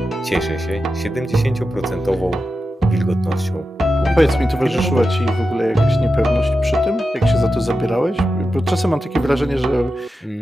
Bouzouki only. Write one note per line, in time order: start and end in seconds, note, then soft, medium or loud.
0.11 0.36 A4 medium
0.36 2.29 G4 medium
3.81 4.03 E5 medium
4.05 4.29 G5 medium
4.29 4.93 F#5 medium
4.97 5.03 F#5 medium
5.04 5.26 E5 medium
5.27 5.77 F#5 medium
5.77 6.25 E5 medium
6.25 6.74 D#5 medium
6.75 6.98 E5 medium
6.99 7.15 D#5 medium
7.16 7.22 F#5 medium
7.23 10.08 E5 medium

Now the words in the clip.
cieszę się 70% wilgotnością pomidora. Powiedz mi, towarzyszyła ci w ogóle jakaś niepewność przy tym, jak się za to zabierałeś? Bo czasem mam takie wrażenie, że mm.